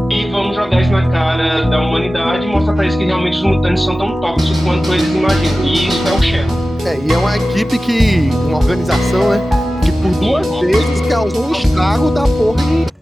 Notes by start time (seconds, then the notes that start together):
Already playing: B1 E3 B3 E4
0.12 G#4
0.42 B3
0.71 E1 B2
1.02 B3
1.32 E4
1.63 B1 B3
1.93 G#4
2.23 B3
2.54 D#2 D#3
2.84 B3
3.15 D#4
3.44 F#1 B3
3.75 F#4
4.06 B3
4.36 D#2 D#3, snare
4.52 snare
4.67 B3
4.82 snare
4.97 D#4, snare
5.27 F#1 B3, snare
5.43 snare
5.57 F#4
5.73 snare
5.87 B3, snare
6.04 snare
6.18 E1 E3, kick, closed hi-hat
6.48 B3, closed hi-hat
6.79 G#4, closed hi-hat
7.09 B1 B3, cross-stick, closed hi-hat
7.39 B4, closed hi-hat
7.69 B3, closed hi-hat
8.00 E2 B2, kick, closed hi-hat
8.30 B3, closed hi-hat
8.60 G#4, kick, closed hi-hat
8.91 B1 B3, cross-stick, closed hi-hat
9.20 B4 E5, closed hi-hat
9.51 B3 G#5, kick, closed hi-hat
9.82 D#2 D#3, kick, closed hi-hat
10.12 B3, closed hi-hat
10.42 B4, closed hi-hat
10.72 D#2 B3, cross-stick, closed hi-hat
11.03 B4, closed hi-hat
11.34 B3, closed hi-hat
11.64 D#2 D#3, kick, closed hi-hat
11.95 B3, closed hi-hat
12.25 B4, kick, closed hi-hat
12.55 D#2 B3, snare
12.86 B4, snare